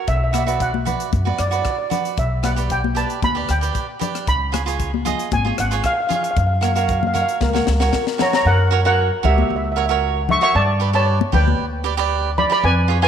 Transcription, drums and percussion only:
0.08 kick medium
0.08 closed hi-hat medium
0.34 cross-stick medium
0.34 closed hi-hat medium
0.34 high conga medium
0.48 closed hi-hat medium
0.60 kick medium
0.60 closed hi-hat medium
0.74 high conga medium
0.86 closed hi-hat medium
0.86 low conga medium
1.00 closed hi-hat medium
1.13 kick medium
1.13 closed hi-hat soft
1.13 high conga medium
1.27 high conga medium
1.39 cross-stick medium
1.39 closed hi-hat medium
1.52 closed hi-hat medium
1.65 kick medium
1.65 cross-stick medium
1.65 closed hi-hat soft
1.91 closed hi-hat medium
1.91 low conga medium
2.05 closed hi-hat soft
2.17 kick medium
2.17 closed hi-hat soft
2.44 cross-stick medium
2.44 closed hi-hat medium
2.44 high conga medium
2.57 closed hi-hat medium
2.70 kick medium
2.70 closed hi-hat medium
2.84 high conga medium
2.96 closed hi-hat medium
3.10 closed hi-hat soft
3.22 kick medium
3.22 closed hi-hat soft
3.22 high conga medium
3.49 cross-stick medium
3.49 closed hi-hat medium
3.63 closed hi-hat medium
3.75 kick medium
3.75 closed hi-hat medium
4.01 closed hi-hat medium
4.01 low conga medium
4.15 cross-stick medium
4.15 closed hi-hat medium
4.27 kick medium
4.27 closed hi-hat medium
4.54 cross-stick medium
4.54 closed hi-hat medium
4.54 high conga medium
4.67 closed hi-hat medium
4.80 kick medium
4.80 closed hi-hat medium
4.94 high conga medium
5.06 closed hi-hat medium
5.06 low conga medium
5.19 closed hi-hat medium
5.32 kick medium
5.32 closed hi-hat medium
5.32 high conga medium
5.46 high conga medium
5.58 cross-stick medium
5.58 closed hi-hat medium
5.72 closed hi-hat medium
5.84 kick medium
5.84 cross-stick medium
5.84 closed hi-hat medium
6.10 closed hi-hat medium
6.10 low conga medium
6.24 closed hi-hat medium
6.36 kick medium
6.36 closed hi-hat soft
6.63 cross-stick medium
6.63 closed hi-hat medium
6.63 high conga medium
6.76 closed hi-hat medium
6.89 kick medium
6.89 closed hi-hat medium
7.03 high conga medium
7.03 low conga medium
7.15 closed hi-hat medium
7.15 low conga medium
7.29 closed hi-hat medium
7.41 kick medium
7.41 snare soft
7.41 high conga medium
7.55 snare soft
7.55 high conga medium
7.67 snare medium
7.80 snare medium
7.93 kick medium
7.93 snare medium
8.07 snare medium
8.19 snare medium
8.19 low conga medium
8.33 snare medium
9.25 low conga medium
9.38 high conga medium
10.29 low conga medium
11.21 high conga medium
11.33 low conga medium
11.48 high conga medium
12.38 low conga medium

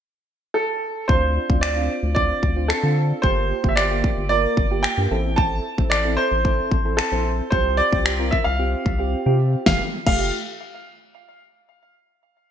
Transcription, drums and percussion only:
1.09 kick loud
1.50 kick medium
1.63 finger snap loud
2.16 kick medium
2.43 kick medium
2.70 finger snap loud
3.24 kick loud
3.64 kick medium
3.77 finger snap loud
4.04 kick medium
4.57 kick medium
4.84 finger snap loud
5.38 kick loud
5.78 kick medium
5.92 finger snap loud
6.45 kick medium
6.72 kick medium
6.99 finger snap loud
7.52 kick loud
7.93 kick medium
8.06 finger snap loud
8.33 kick medium
8.86 kick medium
9.66 kick loud
9.66 snare medium
10.07 kick loud
10.07 crash medium

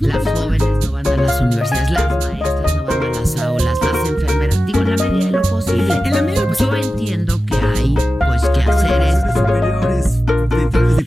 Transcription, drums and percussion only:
0.36 shaker medium
0.59 shaker medium
0.82 shaker medium
1.05 shaker medium
1.28 shaker medium
1.51 shaker medium
1.75 shaker medium
1.98 shaker medium
2.21 shaker medium
2.45 shaker medium
2.68 shaker medium
2.91 shaker medium
3.14 shaker medium
3.37 shaker medium
3.59 shaker medium
3.82 shaker medium
4.05 shaker medium
4.28 shaker medium
4.51 shaker medium
4.74 shaker medium
4.97 shaker medium
5.21 shaker medium
5.44 shaker medium
5.67 shaker medium
5.90 shaker medium
6.13 shaker medium
6.36 shaker medium
6.59 shaker medium
6.82 shaker medium
7.06 shaker medium
7.29 shaker medium
7.52 shaker medium
7.75 shaker medium
7.99 shaker medium

